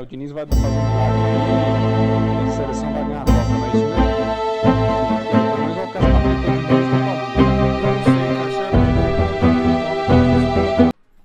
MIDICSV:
0, 0, Header, 1, 8, 480
1, 0, Start_track
1, 0, Key_signature, 0, "minor"
1, 0, Tempo, 456274
1, 547, Time_signature, 3, 2, 24, 8
1, 11477, End_track
2, 0, Start_track
2, 0, Title_t, "Violin section"
2, 0, Program_c, 0, 48
2, 537, Note_on_c, 0, 76, 35
2, 3181, Note_off_c, 0, 76, 0
2, 3456, Note_on_c, 0, 76, 41
2, 6292, Note_off_c, 0, 76, 0
2, 6344, Note_on_c, 0, 75, 47
2, 9163, Note_off_c, 0, 75, 0
2, 9211, Note_on_c, 0, 76, 59
2, 11477, Note_off_c, 0, 76, 0
2, 11477, End_track
3, 0, Start_track
3, 0, Title_t, "Violin section"
3, 0, Program_c, 1, 48
3, 541, Note_on_c, 1, 69, 33
3, 3183, Note_off_c, 1, 69, 0
3, 3434, Note_on_c, 1, 69, 39
3, 6281, Note_off_c, 1, 69, 0
3, 6331, Note_on_c, 1, 67, 42
3, 9157, Note_off_c, 1, 67, 0
3, 9188, Note_on_c, 1, 67, 49
3, 11477, Note_off_c, 1, 67, 0
3, 11477, End_track
4, 0, Start_track
4, 0, Title_t, "Viola section"
4, 0, Program_c, 2, 48
4, 549, Note_on_c, 2, 60, 35
4, 3187, Note_off_c, 2, 60, 0
4, 3442, Note_on_c, 2, 60, 46
4, 3666, Note_off_c, 2, 60, 0
4, 3681, Note_on_c, 2, 60, 34
4, 3766, Note_off_c, 2, 60, 0
4, 3923, Note_on_c, 2, 57, 34
4, 4007, Note_off_c, 2, 57, 0
4, 4176, Note_on_c, 2, 60, 48
4, 4394, Note_off_c, 2, 60, 0
4, 4421, Note_on_c, 2, 60, 31
4, 4505, Note_off_c, 2, 60, 0
4, 4895, Note_on_c, 2, 60, 47
4, 5115, Note_off_c, 2, 60, 0
4, 5134, Note_on_c, 2, 60, 35
4, 5218, Note_off_c, 2, 60, 0
4, 5368, Note_on_c, 2, 57, 36
4, 5452, Note_off_c, 2, 57, 0
4, 5614, Note_on_c, 2, 60, 47
4, 5834, Note_off_c, 2, 60, 0
4, 5849, Note_on_c, 2, 60, 35
4, 5934, Note_off_c, 2, 60, 0
4, 6322, Note_on_c, 2, 60, 51
4, 6547, Note_off_c, 2, 60, 0
4, 6570, Note_on_c, 2, 60, 40
4, 6655, Note_off_c, 2, 60, 0
4, 6808, Note_on_c, 2, 55, 36
4, 6892, Note_off_c, 2, 55, 0
4, 7044, Note_on_c, 2, 60, 52
4, 7267, Note_off_c, 2, 60, 0
4, 7286, Note_on_c, 2, 60, 39
4, 7370, Note_off_c, 2, 60, 0
4, 7762, Note_on_c, 2, 60, 57
4, 7981, Note_off_c, 2, 60, 0
4, 7993, Note_on_c, 2, 60, 39
4, 8077, Note_off_c, 2, 60, 0
4, 8226, Note_on_c, 2, 55, 40
4, 8310, Note_off_c, 2, 55, 0
4, 8466, Note_on_c, 2, 60, 50
4, 8692, Note_off_c, 2, 60, 0
4, 8705, Note_on_c, 2, 60, 47
4, 8789, Note_off_c, 2, 60, 0
4, 9190, Note_on_c, 2, 59, 57
4, 9414, Note_off_c, 2, 59, 0
4, 9433, Note_on_c, 2, 59, 40
4, 9517, Note_off_c, 2, 59, 0
4, 9678, Note_on_c, 2, 55, 37
4, 9762, Note_off_c, 2, 55, 0
4, 9903, Note_on_c, 2, 59, 51
4, 10127, Note_off_c, 2, 59, 0
4, 10150, Note_on_c, 2, 59, 44
4, 10234, Note_off_c, 2, 59, 0
4, 10624, Note_on_c, 2, 59, 61
4, 10847, Note_off_c, 2, 59, 0
4, 10867, Note_on_c, 2, 59, 40
4, 10951, Note_off_c, 2, 59, 0
4, 11108, Note_on_c, 2, 55, 37
4, 11193, Note_off_c, 2, 55, 0
4, 11344, Note_on_c, 2, 59, 51
4, 11477, Note_off_c, 2, 59, 0
4, 11477, End_track
5, 0, Start_track
5, 0, Title_t, "Cello section"
5, 0, Program_c, 3, 48
5, 529, Note_on_c, 3, 45, 32
5, 3177, Note_off_c, 3, 45, 0
5, 3448, Note_on_c, 3, 45, 50
5, 3532, Note_off_c, 3, 45, 0
5, 3682, Note_on_c, 3, 45, 32
5, 3766, Note_off_c, 3, 45, 0
5, 3924, Note_on_c, 3, 45, 36
5, 4008, Note_off_c, 3, 45, 0
5, 4151, Note_on_c, 3, 45, 41
5, 4235, Note_off_c, 3, 45, 0
5, 4405, Note_on_c, 3, 45, 33
5, 4489, Note_off_c, 3, 45, 0
5, 4887, Note_on_c, 3, 45, 52
5, 4972, Note_off_c, 3, 45, 0
5, 5132, Note_on_c, 3, 45, 31
5, 5216, Note_off_c, 3, 45, 0
5, 5361, Note_on_c, 3, 45, 37
5, 5445, Note_off_c, 3, 45, 0
5, 5603, Note_on_c, 3, 45, 51
5, 5687, Note_off_c, 3, 45, 0
5, 5847, Note_on_c, 3, 45, 36
5, 5931, Note_off_c, 3, 45, 0
5, 6332, Note_on_c, 3, 48, 48
5, 6416, Note_off_c, 3, 48, 0
5, 6562, Note_on_c, 3, 48, 35
5, 6646, Note_off_c, 3, 48, 0
5, 6809, Note_on_c, 3, 48, 39
5, 6894, Note_off_c, 3, 48, 0
5, 7042, Note_on_c, 3, 48, 49
5, 7126, Note_off_c, 3, 48, 0
5, 7286, Note_on_c, 3, 48, 41
5, 7370, Note_off_c, 3, 48, 0
5, 7765, Note_on_c, 3, 48, 55
5, 7849, Note_off_c, 3, 48, 0
5, 8018, Note_on_c, 3, 48, 39
5, 8102, Note_off_c, 3, 48, 0
5, 8245, Note_on_c, 3, 48, 40
5, 8329, Note_off_c, 3, 48, 0
5, 8486, Note_on_c, 3, 48, 55
5, 8570, Note_off_c, 3, 48, 0
5, 8723, Note_on_c, 3, 48, 40
5, 8807, Note_off_c, 3, 48, 0
5, 9191, Note_on_c, 3, 40, 57
5, 9276, Note_off_c, 3, 40, 0
5, 9430, Note_on_c, 3, 40, 41
5, 9514, Note_off_c, 3, 40, 0
5, 9668, Note_on_c, 3, 40, 45
5, 9753, Note_off_c, 3, 40, 0
5, 9910, Note_on_c, 3, 40, 53
5, 9994, Note_off_c, 3, 40, 0
5, 10140, Note_on_c, 3, 40, 39
5, 10224, Note_off_c, 3, 40, 0
5, 10618, Note_on_c, 3, 40, 52
5, 10702, Note_off_c, 3, 40, 0
5, 10862, Note_on_c, 3, 40, 39
5, 10946, Note_off_c, 3, 40, 0
5, 11104, Note_on_c, 3, 40, 41
5, 11188, Note_off_c, 3, 40, 0
5, 11344, Note_on_c, 3, 40, 51
5, 11428, Note_off_c, 3, 40, 0
5, 11477, End_track
6, 0, Start_track
6, 0, Title_t, "Double bass section"
6, 0, Program_c, 4, 48
6, 538, Note_on_c, 4, 33, 33
6, 3181, Note_off_c, 4, 33, 0
6, 3443, Note_on_c, 4, 33, 47
6, 3667, Note_off_c, 4, 33, 0
6, 4897, Note_on_c, 4, 33, 49
6, 5116, Note_off_c, 4, 33, 0
6, 6329, Note_on_c, 4, 36, 50
6, 6550, Note_off_c, 4, 36, 0
6, 7771, Note_on_c, 4, 36, 56
6, 7990, Note_off_c, 4, 36, 0
6, 9194, Note_on_c, 4, 28, 56
6, 9417, Note_off_c, 4, 28, 0
6, 10626, Note_on_c, 4, 28, 54
6, 10848, Note_off_c, 4, 28, 0
6, 11477, End_track
7, 0, Start_track
7, 0, Title_t, "Taiko and cinematic ensemble drums"
7, 543, Note_on_c, 9, 41, 35
7, 648, Note_off_c, 9, 41, 0
7, 3448, Note_on_c, 9, 41, 48
7, 3553, Note_off_c, 9, 41, 0
7, 4169, Note_on_c, 9, 41, 31
7, 4275, Note_off_c, 9, 41, 0
7, 6332, Note_on_c, 9, 41, 50
7, 6437, Note_off_c, 9, 41, 0
7, 9202, Note_on_c, 9, 41, 50
7, 9308, Note_off_c, 9, 41, 0
7, 11477, End_track
8, 0, Start_track
8, 0, Title_t, "Drums"
8, 544, Note_on_c, 9, 81, 24
8, 649, Note_off_c, 9, 81, 0
8, 3442, Note_on_c, 9, 81, 28
8, 3547, Note_off_c, 9, 81, 0
8, 11477, End_track
0, 0, End_of_file